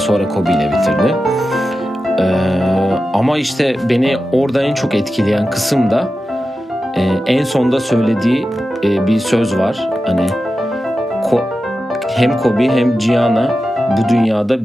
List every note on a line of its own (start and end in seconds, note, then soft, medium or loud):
0.00 0.13 A3 soft
0.00 0.13 D4 soft
0.00 0.25 D5 medium
0.20 0.39 A3 soft
0.20 0.39 D4 soft
0.46 0.66 A3 soft
0.46 0.66 D4 medium
0.46 0.73 F5 loud
0.72 0.99 G2 medium
0.72 0.86 E5 medium
0.86 1.00 C5 medium
0.99 1.19 G3 soft
0.99 1.19 A#3 soft
0.99 1.19 D4 soft
0.99 1.12 D5 medium
1.12 1.26 A#4 medium
1.25 1.52 C3 medium
1.25 1.39 A4 medium
1.39 1.52 A#4 medium
1.51 1.72 A3 soft
1.51 1.72 C4 soft
1.51 1.72 F4 medium
1.51 1.84 C5 medium
1.79 1.98 A3 soft
1.79 1.99 C4 soft
1.79 1.99 F4 soft
2.05 2.26 A3 soft
2.05 2.26 C4 soft
2.05 2.26 F4 soft
2.05 2.30 E5 medium
2.32 2.61 C3 medium
2.32 2.58 D5 medium
2.61 2.83 A#3 soft
2.61 2.83 C4 soft
2.61 2.83 G4 soft
2.61 2.76 E5 medium
2.76 2.91 G5 medium
2.90 3.32 F3 soft
2.90 3.38 C4 soft
2.90 3.37 F4 soft
2.90 4.02 F5 medium
3.49 3.89 C3 soft
3.76 3.94 C5 medium
4.05 4.46 F2 soft
4.05 4.59 D5 medium
4.63 4.77 C3 soft
4.63 4.77 E5 medium
4.77 4.93 G3 soft
4.77 4.92 C5 soft
4.91 5.07 C4 soft
4.91 5.16 D5 medium
5.06 5.21 E4 soft
5.19 5.33 C3 soft
5.19 5.33 C5 medium
5.33 5.48 G3 soft
5.33 5.47 E5 medium
5.47 5.62 C4 soft
5.47 5.61 D5 medium
5.61 5.75 E4 soft
5.61 5.75 E5 soft
5.75 5.89 B3 soft
5.75 5.88 F5 medium
5.89 6.03 D4 soft
5.89 6.02 E5 medium
6.02 6.17 F4 soft
6.02 6.29 D5 medium
6.16 6.30 G4 soft
6.29 6.41 C4 soft
6.29 6.53 E5 medium
6.43 6.57 C4 soft
6.57 6.71 E4 soft
6.70 6.84 G4 soft
6.70 6.83 F5 medium
6.82 6.95 C4 soft
6.82 6.96 G5 medium
6.96 7.11 C4 soft
6.96 7.10 D5 medium
7.09 7.24 E4 soft
7.09 7.34 B4 medium
7.23 7.38 G4 soft
7.36 7.49 C4 soft
7.36 7.50 C5 medium
7.50 7.65 C4 soft
7.50 7.64 A4 soft
7.63 7.78 E4 soft
7.63 7.77 B4 medium
7.77 7.91 G4 soft
7.77 7.91 C5 medium
7.89 8.04 A3 soft
7.89 8.04 D5 medium
8.03 8.18 C4 soft
8.03 8.17 B4 medium
8.16 8.32 E4 soft
8.16 8.44 C5 medium
8.31 8.42 A4 soft
8.43 8.57 A3 soft
8.43 8.57 A4 medium
8.57 8.72 C4 soft
8.57 8.71 C5 medium
8.71 8.86 E4 soft
8.71 8.85 B4 medium
8.84 8.98 A4 soft
8.84 8.98 C5 medium
8.97 9.11 G#3 soft
8.97 9.25 D5 medium
9.12 9.26 B3 soft
9.25 9.39 E4 soft
9.25 9.38 B4 medium
9.38 9.52 B3 soft
9.38 9.52 D5 medium
9.51 9.65 A3 soft
9.51 9.67 C5 medium
9.66 9.79 C4 soft
9.78 9.93 E4 soft
9.78 9.92 E5 medium
9.92 10.06 A4 soft
9.92 10.05 D5 medium
10.04 10.18 A3 soft
10.04 10.18 E5 medium
10.18 10.33 C4 soft
10.18 10.32 D5 medium
10.31 10.46 E4 soft
10.31 10.45 C5 medium
10.45 10.59 A4 soft
10.45 10.59 E5 medium
10.58 10.72 A3 soft
10.58 10.72 D5 medium
10.71 10.86 C4 soft
10.71 10.85 C5 medium
10.84 10.99 E4 soft
10.84 10.98 E5 medium
10.97 11.12 A4 soft
10.97 11.11 D5 medium
11.10 11.24 G3 medium
11.10 11.35 E5 medium
11.25 11.39 C4 soft
11.37 11.52 G4 soft
11.37 11.51 D5 medium
11.51 11.64 A#4 medium
11.63 11.77 G3 soft
11.63 11.91 C5 medium
11.78 11.92 C4 soft
11.90 12.05 G4 soft
11.90 12.04 D5 medium
12.04 12.18 A#4 soft
12.04 12.17 E5 medium
12.16 12.30 A3 medium
12.16 12.30 F5 medium
12.30 12.45 C4 soft
12.30 12.44 D5 medium
12.43 12.58 F4 soft
12.43 12.57 C5 medium
12.56 12.70 A4 soft
12.56 12.70 E5 medium
12.68 12.83 A#3 medium
12.68 12.93 D5 medium
12.83 12.97 D4 soft
12.96 13.11 F4 soft
13.09 13.24 G4 soft
13.09 13.23 E5 medium
13.22 13.37 A#3 soft
13.22 13.37 F5 medium
13.36 13.51 D4 soft
13.36 13.50 E5 medium
13.49 13.65 F4 soft
13.49 13.64 D5 medium
13.63 13.78 G4 soft
13.63 13.78 F5 medium
13.76 13.91 C3 soft
13.76 13.91 E5 medium
13.91 14.06 G3 soft
13.91 14.05 G5 medium
14.04 14.19 C4 soft
14.04 14.18 F5 medium
14.17 14.25 E4 soft
14.17 14.25 G5 medium